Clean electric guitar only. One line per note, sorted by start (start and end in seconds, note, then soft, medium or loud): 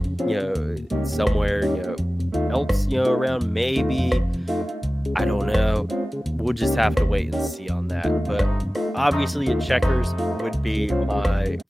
0.19 0.33 C4 medium
0.19 0.34 F4 medium
0.19 0.34 G#4 medium
0.90 1.05 A#3 medium
0.90 1.05 C#4 medium
0.90 1.05 G4 medium
1.12 1.20 A#3 medium
1.12 1.20 C#4 medium
1.12 1.20 G4 medium
1.61 1.76 A#3 medium
1.61 1.76 C#4 medium
1.61 1.76 G4 medium
1.84 1.92 A#3 medium
1.84 1.91 C#4 soft
1.84 1.91 G4 medium
2.32 2.47 A3 medium
2.32 2.47 D#4 medium
2.32 2.48 F4 medium
2.54 2.62 A3 medium
2.54 2.62 D#4 medium
2.54 2.62 F4 medium
3.04 3.18 A3 medium
3.04 3.19 D#4 medium
3.04 3.19 F4 medium
3.75 3.90 A3 medium
3.75 3.90 D#4 medium
3.75 3.91 F4 loud
3.97 4.06 A3 soft
3.97 4.05 D#4 medium
3.97 4.05 F4 medium
4.48 4.62 A3 medium
4.48 4.62 D#4 medium
4.48 4.62 F4 medium
4.68 4.77 A3 soft
4.68 4.76 D#4 medium
4.68 4.76 F4 medium
5.18 5.32 G#3 medium
5.18 5.33 C4 medium
5.18 5.33 F4 medium
5.40 5.48 G#3 soft
5.40 5.48 C4 soft
5.40 5.47 F4 medium
5.89 6.03 G#3 medium
5.89 6.04 C4 medium
5.89 6.04 F4 medium
6.61 6.75 A#3 medium
6.61 6.76 C#4 medium
6.61 6.76 G4 loud
6.82 6.91 A#3 medium
6.82 6.90 C#4 medium
6.82 6.90 G4 medium
7.32 7.46 A#3 medium
7.32 7.47 C#4 medium
7.32 7.47 G4 medium
8.04 8.18 A3 medium
8.04 8.18 D#4 medium
8.04 8.19 F4 medium
8.25 8.34 A3 medium
8.25 8.33 D#4 medium
8.25 8.33 F4 medium
8.75 8.89 A3 medium
8.75 8.89 D#4 medium
8.75 8.90 F4 medium
9.46 9.60 A3 medium
9.46 9.61 D#4 medium
9.46 9.61 F4 loud
9.68 9.76 A3 soft
9.68 9.76 D#4 medium
9.68 9.75 F4 medium
10.18 10.32 A3 medium
10.18 10.32 D#4 medium
10.18 10.32 F4 medium
10.39 10.47 A3 soft
10.39 10.47 D#4 medium
10.39 10.47 F4 medium
10.88 11.03 G#3 medium
10.88 11.03 C4 medium
10.88 11.04 F4 medium
11.10 11.18 G#3 soft
11.10 11.18 C4 medium
11.10 11.18 F4 medium
11.59 11.63 G#3 medium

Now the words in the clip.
you know, somewhere, you know, else, you know, around maybe. I don't know. We'll just have to wait and see on that. But obviously, a checkers would be my